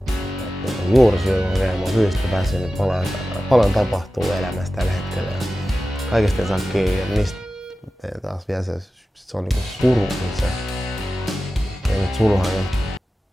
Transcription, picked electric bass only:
0.07 0.93 F#1 medium
0.96 1.52 C#2 medium
1.55 2.11 F#1 medium
2.15 2.42 A1 medium
2.44 2.72 F#1 medium
2.73 3.01 F#1 medium
3.02 3.58 F#1 medium
3.63 3.90 B1 medium
4.21 4.49 F#1 medium
4.52 4.79 F#1 medium
4.80 5.65 F#1 medium
5.69 6.24 C#2 medium
6.27 6.82 F#1 medium
6.86 7.14 A1 medium
9.80 10.35 F#1 medium
10.38 10.93 B1 loud
10.98 11.25 F#1 loud
11.56 muted picked electric bass stroke soft
11.85 12.40 C2 medium
12.44 12.97 F#1 medium

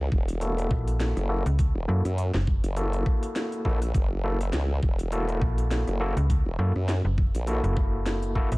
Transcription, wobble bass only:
0.12 0.69 E1 medium
1.16 1.43 F#1 loud
1.75 1.86 E1 loud
2.05 2.32 F#2 loud
2.64 3.04 F#1 loud
3.65 3.92 A#1 medium
3.94 4.51 F#1 medium
4.53 4.80 C#2 medium
4.83 5.39 E1 medium
5.87 6.14 F#1 medium
6.46 6.57 E1 medium
6.75 7.02 F#2 medium
7.35 7.61 A#1 medium

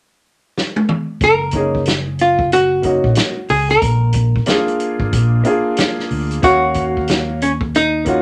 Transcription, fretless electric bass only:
1.21 3.00 F#1 loud
3.04 3.15 A#1 medium
3.50 3.78 C#2 medium
3.81 4.38 A#1 medium
4.99 5.11 G#1 medium
5.13 5.41 A#1 loud
6.11 6.39 D2 medium
6.43 8.22 D#2 loud

